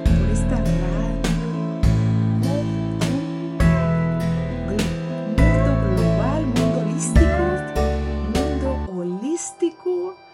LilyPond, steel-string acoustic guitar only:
\new Staff \with { instrumentName = "Steel-string acoustic guitar" } { \time 3/4 \key a \major \tempo 4 = 101 <a, e a cis' e'>4 <e a cis' e'>8 <a cis' e'>8 <e a cis' e'>8 <a cis' e'>8 | <a, e a cis' e'>4 <e a cis' e'>4 <e a cis' e'>4 | <e, b, e gis b e'>4 <e gis b e'>8 <e gis b e'>8 <e gis b e'>8 <e gis b e'>8 | <a, e a cis' e'>4 <e a cis' e'>8 <a cis' e'>8 <e a cis' e'>4 |
<d a d' fis'>4 <d a d' fis'>8 <a d' fis'>8 <d a d' fis'>4 | }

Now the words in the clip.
por esta radio! Oh, mundo global, mundo holístico, mundo holístico,